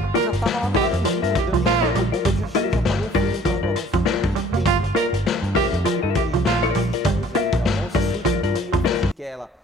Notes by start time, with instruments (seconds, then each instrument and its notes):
Already playing: picked electric bass G1
0.04 muted clean electric guitar stroke
0.14 clean electric guitar A#3 F4 A#4 D5, tenor saxophone A#4, closed hi-hat
0.33 picked electric bass G1, closed hi-hat
0.45 muted picked electric bass stroke, snare
0.63 picked electric bass G2, closed hi-hat
0.74 clean electric guitar G3 F4 A#4 E5, tenor saxophone G4, kick, open hi-hat
0.93 picked electric bass F2, closed hi-hat
1.04 clean electric guitar F3 F4 A#4 D5, muted picked electric bass stroke, closed hi-hat
1.22 picked electric bass G2, clean electric guitar F4 A#4 E5, closed hi-hat
1.35 tenor saxophone G4, muted clean electric guitar stroke, kick, closed hi-hat
1.53 picked electric bass C2, clean electric guitar F3, closed hi-hat
1.65 picked electric bass A#1, tenor saxophone F4, snare
1.82 clean electric guitar F4 A#4 D5, snare
1.95 picked electric bass A#1, clean electric guitar G3, closed hi-hat
2.12 clean electric guitar F4 A#4 D5, closed hi-hat
2.25 picked electric bass G1, clean electric guitar G3, kick, closed hi-hat
2.43 muted clean electric guitar stroke
2.55 clean electric guitar A#3 F4 A#4 E5, closed hi-hat
2.73 picked electric bass A#1, kick, closed hi-hat
2.85 picked electric bass G1, snare
3.03 closed hi-hat
3.15 picked electric bass G2, clean electric guitar G3 F4 A#4 D5, kick, open hi-hat
3.34 closed hi-hat
3.45 clean electric guitar F3 F4 A#4 D5, muted picked electric bass stroke, kick, closed hi-hat
3.63 picked electric bass G2, clean electric guitar F4 A#4 D5
3.76 muted clean electric guitar stroke, closed hi-hat
3.93 picked electric bass F2, clean electric guitar F3, kick, closed hi-hat
4.05 clean electric guitar F4 A#4 D5, muted clean electric guitar stroke, snare
4.23 picked electric bass G2, kick, closed hi-hat
4.35 clean electric guitar G3, closed hi-hat
4.52 picked electric bass F1, clean electric guitar A#3, closed hi-hat
4.66 picked electric bass G1, clean electric guitar G3, tenor saxophone F4, kick, closed hi-hat
4.83 muted clean electric guitar stroke, closed hi-hat
4.95 clean electric guitar A#3 F4 A#4 D5, tenor saxophone A#4, closed hi-hat
5.13 picked electric bass G1, closed hi-hat
5.25 muted picked electric bass stroke, snare
5.42 picked electric bass G2, closed hi-hat
5.55 clean electric guitar G3 F4 A#4 E5, tenor saxophone G4, kick, open hi-hat
5.73 picked electric bass F2, closed hi-hat
5.84 clean electric guitar F3 F4 A#4 D5, muted picked electric bass stroke, closed hi-hat
6.02 picked electric bass G2, clean electric guitar F4 A#4 E5
6.15 tenor saxophone G4, muted clean electric guitar stroke, kick, closed hi-hat
6.33 picked electric bass C2, clean electric guitar F3, closed hi-hat
6.45 picked electric bass A#1, tenor saxophone F4, snare
6.63 clean electric guitar F4 A#4 D5, closed hi-hat
6.75 picked electric bass A#1, clean electric guitar G3, closed hi-hat
6.93 clean electric guitar F4 A#4 D5, closed hi-hat
7.05 picked electric bass G1, clean electric guitar G3, kick, closed hi-hat
7.23 muted clean electric guitar stroke, closed hi-hat
7.35 clean electric guitar A#3 F4 A#4 E5, closed hi-hat
7.53 picked electric bass A#1, kick, closed hi-hat
7.65 picked electric bass G1, snare
7.95 picked electric bass G2, clean electric guitar G3 F4 A#4 D5, kick, open hi-hat
8.14 closed hi-hat
8.25 clean electric guitar F3 F4 A#4 D5, muted picked electric bass stroke, kick, closed hi-hat
8.43 picked electric bass G2, clean electric guitar F4 A#4 D5, closed hi-hat
8.55 muted clean electric guitar stroke, closed hi-hat
8.73 picked electric bass F2, clean electric guitar F3, kick, closed hi-hat
8.84 clean electric guitar F4 A#4 D5, muted clean electric guitar stroke, snare
9.03 picked electric bass G2, kick, snare